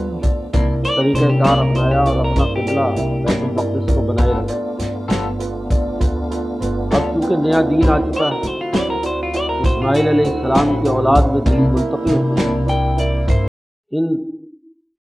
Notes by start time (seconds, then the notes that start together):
Already playing: D2 F3 G3 A3 B3 D4 F4 A4 B4
0.22 F4 A4 D5, kick, closed hi-hat
0.53 C2 C3 G3 A#3 D4 E4 A#4 D5, kick, closed hi-hat
0.82 E4 A#4 C5 D5, closed hi-hat
1.01 A#4
1.13 C3 E4 A#4 C5 D5, snare, closed hi-hat
1.30 G4
1.44 C2 C3 A#3 D4 E4 A#4 D5, snare, closed hi-hat
1.61 A#4
1.74 E4 A#4 C5 D5, closed hi-hat
1.91 G4
2.05 E4 A#4 D5, closed hi-hat
2.24 A#4
2.36 G2 E4 A#4 C5 D5, kick, closed hi-hat
2.56 G4
2.65 E4 G4 A#4 D5, closed hi-hat
2.95 C2 E4 A#4 E5, closed hi-hat
3.26 G2 C3 A#3 D4 E4 A#4 D5, snare, closed hi-hat
3.56 E4 A#4 D5, closed hi-hat
3.87 E4 A#4 D5, kick, closed hi-hat
4.17 G1 G3 A3 B3 D4 F4 A4 B4, kick, closed hi-hat
4.48 F4 A4 D5, closed hi-hat
4.78 G2 F4 A4 D5, snare, closed hi-hat
5.08 G1 G3 B3 F4 A4 B4, snare, closed hi-hat
5.39 F4 A4 B4, closed hi-hat
5.70 F4 A4 D5, kick, closed hi-hat
6.00 D2 F4 A4 B4, kick, closed hi-hat
6.30 F4 A4 B4, closed hi-hat
6.60 G1 F4 A4 B4, closed hi-hat
6.91 D2 G3 B3 F4 A4 D5, snare, closed hi-hat
7.22 F4 A4 B4 G5, closed hi-hat
7.52 F4 A4 B4 F5, closed hi-hat
7.81 D2 C#3 D3 F#3 G3 A#3 C4 E4 F#4 C5, kick, closed hi-hat
8.12 A3 C4 E4 F#4 C5, closed hi-hat
8.16 D5
8.31 A#4
8.41 D3 E4 F#4 A4, closed hi-hat
8.47 C5
8.61 F4
8.73 D2 D3 F#3 C4 E4 F#4 C5 D5, snare, closed hi-hat
8.90 A#4
9.02 E4 F#4 D5, closed hi-hat
9.06 C5
9.23 F4
9.33 E4 F#4 D5, closed hi-hat
9.49 A#4
9.63 A1 E4 F#4 C5, kick, closed hi-hat
9.82 F4
9.94 E4 F#4 A4, closed hi-hat
10.23 D2 E4 F#4 C5, closed hi-hat
10.54 A1 D3 F#3 C4 E4 F#4 C5, snare, closed hi-hat
10.85 E4 F#4 C5, closed hi-hat
11.15 E4 F#4 C5, kick, closed hi-hat
11.45 C2 C3 A#3 D4 E4 G4 A#4 D5, kick, closed hi-hat
11.76 E4 A#4 E5, closed hi-hat
12.06 C3 E4 A#4 E5, snare, closed hi-hat
12.36 C2 C3 A#3 D4 E4 A#4 D5, snare, closed hi-hat
12.66 E4 A#4 D5 G5, closed hi-hat
12.96 E4 A#4 D5 E5, closed hi-hat
13.27 G2 E4 A#4 C5 E5, kick, closed hi-hat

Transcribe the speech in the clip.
طریقۂ کار اپنایا اور اپنا قبلہ بیت المقدس کو بنائے رکھا۔ اب چونکہ نیا دین آ چکا ہے، اسماعیل علیہ السلام کی اولاد میں دین منتقل ہو چکا ہے۔ ان